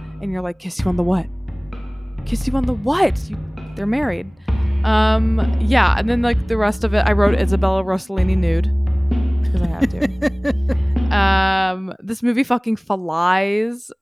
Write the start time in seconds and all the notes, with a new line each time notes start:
Already playing: G#1
0.79 G1, kick, floor tom
1.48 floor tom
1.73 cross-stick
2.18 F1, floor tom
2.41 floor tom
2.64 G#1, kick, floor tom
3.10 G#1, kick
3.33 floor tom
3.57 cross-stick
4.02 floor tom
4.48 C#2, kick, floor tom, crash
5.18 floor tom
5.42 snare
5.87 B1, kick
6.10 floor tom
6.33 kick
6.80 C#2
7.03 floor tom
7.27 snare
8.18 C#2, kick, floor tom
8.87 floor tom
9.11 snare
9.57 B1, kick
9.79 floor tom
10.49 C#2
10.72 floor tom
10.96 snare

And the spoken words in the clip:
and you're like, "Kiss you on the what? Kiss you on the what? You, they're married." Um, yeah, and then like the rest of it, I wrote Isabella Rossellini nude because I had to um this movie fucking flies.